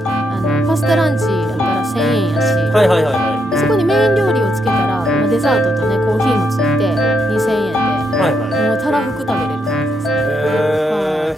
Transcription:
<<
  \new Staff \with { instrumentName = "Glockenspiel" } { \time 4/4 \key a \minor \tempo 4 = 156 d'''8 r4. g'''8 r4. | d'''8 r8 a'''8 r8 g'''8 r4. | d'''8 r8 a'''8 r8 g'''8 r4. | d'''8 r8 a'''8 r8 g'''8 r4. |
d'''8 r8 a'''8 r8 g'''8 r4. | d'''8 r8 a'''8 r8 g'''8 r4. | d'''8 r8 a'''8 r8 g'''8 r4. | }
  \new Staff \with { instrumentName = "Grand piano" } { \time 4/4 \key a \minor g''8 r8 d''8 r8 e''8 r8 a'8 r8 | g''8 r8 d''8 r8 e''8 r8 a'8 r8 | g''8 r8 d''8 r8 e''8 r8 a'8 r8 | g''8 r8 d''8 r8 e''8 r8 a'8 r8 |
g''8 r8 d''8 r8 e''8 r8 a'8 r8 | g''8 r8 d''8 r8 e''8 r8 a'8 r8 | g''8 r8 d''8 r8 e''8 r8 a'8 r8 | }
  \new Staff \with { instrumentName = "Marimba" } { \time 4/4 \key a \minor c'8 r8 d'8 r8 c''8 r8 a'8 r8 | c'8 r8 d'8 r8 c''8 r8 a'8 r8 | c'8 r8 d'8 r8 c''8 r8 a'8 r8 | c'8 r8 d'8 r8 c''8 r8 a'8 r8 |
c'8 r8 d'8 r8 c''8 r8 a'8 r8 | c'8 r8 d'8 r8 c''8 r8 a'8 r8 | c'8 r8 d'8 r8 c''8 r8 a'8 r8 | }
  \new Staff \with { instrumentName = "Pipe organ" } { \time 4/4 \key a \minor a8 r8 d8 r8 c'8 r4. | a8 r8 d8 r8 c'8 r4. | a8 r8 d8 r8 c'8 r4. | a8 r8 d8 r8 c'8 r4. |
a8 r8 d8 r8 c'8 r4. | a8 r8 d8 r8 c'8 r8 g8 r8 | a8 r8 d8 r8 c'8 r8 g8 r8 | }
  \new Staff \with { instrumentName = "Double bass section" } { \clef bass \time 4/4 \key a \minor a,1~ | a,1~ | a,1~ | a,1~ |
a,1~ | a,1~ | a,1 | }
>>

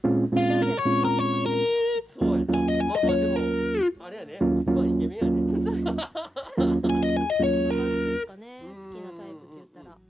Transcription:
<<
  \new Staff \with { instrumentName = "Overdriven electric guitar" } { \time 4/4 \key ees \dorian \tempo 4 = 110 r8 f'8 bes'16 des''8 bes'16 des''8 bes'4 r8 | r8 aes''16 ees''16 aes''16 ees''16 des''8 bes'4 r4 | r1 | r8 aes''16 ees''16 aes''16 ees''16 des''8 bes'4 r4 | }
  \new Staff \with { instrumentName = "Reed electric piano" } { \time 4/4 \key ees \dorian <bes, aes c' des' f'>8 <bes, aes c' des' f'>8 r8 <bes, aes c' des' f'>4. r4 | <ees, ges bes des' f'>8 <ees, ges bes des' f'>8 r8 <ees, ges bes des' f'>4. r4 | <ees, ges bes des' f'>8 <ees, ges bes des' f'>8 r8 <ees, ges bes des' f'>4. r4 | <ees, ges bes des' f'>8 <ees, ges bes des' f'>8 r8 <ees, ges bes des' f'>4. r4 | }
>>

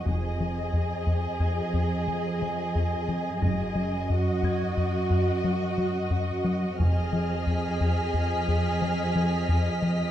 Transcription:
<<
  \new Staff \with { instrumentName = "Harp" } { \time 5/4 \key f \phrygian \tempo 4 = 89 <f'' f'''>2 aes'''2. | bes'''4. aes'''2.~ aes'''8~ | aes'''1~ aes'''4 | }
  \new Staff \with { instrumentName = "Violin section" } { \time 5/4 \key f \phrygian << { r1 r4 | r1 r4 | r4 b'''1 | } \\ { r1 r4 | r1 r4 | f'''1~ f'''4 | } >> }
  \new Staff \with { instrumentName = "Violin section" } { \time 5/4 \key f \phrygian << { ees''1~ ees''4 | ees''1~ ees''4 | ees''1~ ees''4 | } \\ { aes'1~ aes'4~ | aes'4 ges'1 | aes'1~ aes'4 | } >> }
  \new Staff \with { instrumentName = "Analog synth bass" } { \clef bass \time 5/4 \key f \phrygian f,8 f8 f,8 f,8 f,8 f,8 f8 f8 f,8 f8 | ges,8 ges8 ges,8 ges,8 ges,8 ges,8 ges8 ges8 ges,8 ges8 | f,8 f8 f,8 f,8 f,8 f,8 f8 f8 f,8 f8 | }
  \new Staff \with { instrumentName = "Cello section" } { \clef bass \time 5/4 \key f \phrygian f,1~ f,4 | ges,1~ ges,4 | f,1~ f,4 | }
  \new Staff \with { instrumentName = "Double bass section" } { \clef bass \time 5/4 \key f \phrygian f,,4 r1 | ges,,4 r1 | f,,4 r1 | }
>>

